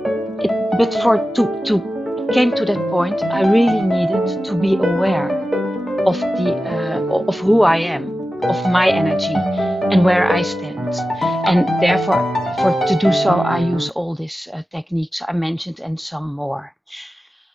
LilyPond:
\new Staff \with { instrumentName = "Grand piano" } { \time 3/4 \key a \mixolydian \tempo 4 = 130 << { cis''8. d''16 e''8 fis''8 e''8 d''8 | g'4. a'8 b'8 cis''8 | \key g \major c''8. d''16 e''8 g''8 fis''8 e''8 | a'4. b'8 c''8 d''8 |
b'8. c''16 d''8 e''8 d''8 c''8 | a'2 r4 | <b' g''>8 fis''16 d''16 <g' e''>8 d''16 e''16 fis''16 d''16 <g' e''>8 | <g' d''>8 c''16 a'16 <d' b'>4~ <d' b'>16 d''16 fis''16 a''16 |
<e'' b''>8 a''16 fis''16 g''16 e''16 <a' fis''>8 <d'' b''>8 a''16 f''16 | <c'' g''>8 <a' fis''>8 <g' e''>4. r8 | } \\ { a16 e'16 a16 e'16 a16 a16 e'16 a16 gis16 e'16 d'16 e'16 | a16 e'16 cis'16 e'16 a16 cis'16 e'16 cis'16 a16 e'16 cis'16 e'16 | e16 e'16 c'16 e'16 e16 c'16 e'16 c'16 e16 e'16 c'16 e'16 | fis16 d'16 c'16 d'16 fis16 c'16 d'16 c'16 fis16 d'16 c'16 d'16 |
g16 d'16 b16 d'16 g16 b16 d'16 b16 c16 e'16 a16 e'16 | d16 fis'16 a16 fis'16 d16 a16 d'16 fis'16 d16 a16 d'16 fis'16 | b,4 g,4 fis,4 | g,2 b,4 |
e4 e4 b,4 | c4 d8 e8 c8 d8 | } >> }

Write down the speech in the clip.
it, but for to to came to that point, I really needed to be aware of the uh, of who I am, of my energy, and where I stand, and therefore for to do so, I use all these uh, techniques I mentioned and some more.